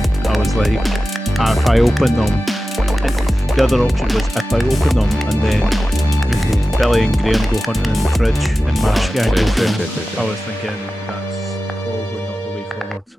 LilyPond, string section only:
\new Staff \with { instrumentName = "String section" } { \time 4/4 \key g \minor \tempo 4 = 148 << { g''1~ | g''1 | a''1~ | a''1~ |
a''1~ | a''1 | d''1~ | d''1 | } \\ { <g d' d''>1~ | <g d' d''>1~ | <g d' d''>1~ | <g d' d''>1~ |
<g d' d''>1~ | <g d' d''>1 | <g, g bes'>1~ | <g, g bes'>1 | } >> }